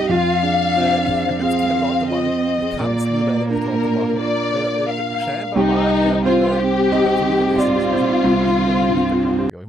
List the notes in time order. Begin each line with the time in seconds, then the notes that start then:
Already playing: G2 D#4 G4
0.09 F2 F4 F5
0.27 F5
0.42 D4 G#4
0.60 F5
0.76 C4 F4
1.10 G#4
1.26 C5
1.41 C4 F4 G#4 F5
1.59 F5
1.77 G#4
1.93 C5
2.10 F4 D#5
2.28 C5
2.45 F5
2.62 G#4
2.79 A#2 A#3 A#4 D5
2.97 A#5
3.14 D5
3.31 A#5
3.49 D4 A#4
3.84 D5
4.01 F5
4.18 F4 A#4 D5
4.36 A#5
4.53 D5
4.71 F5
4.87 A#4 F5
5.05 F5
5.22 A#5
5.39 D5
5.56 C2 C4 D#4 G4
5.73 C5
5.91 D#4
6.09 C5
6.25 C4 F4 C5
6.58 D#4 G4
6.76 G4
6.92 C4 D#4 G4 D#5
7.09 C5
7.27 D#4
7.43 G4
7.58 C4 F4 D5
7.76 G4
7.92 C5
8.08 D#4
8.24 C2 C4
8.41 C5
8.57 D#4
8.74 C5
8.89 G2 C4
9.22 D#4
9.39 G4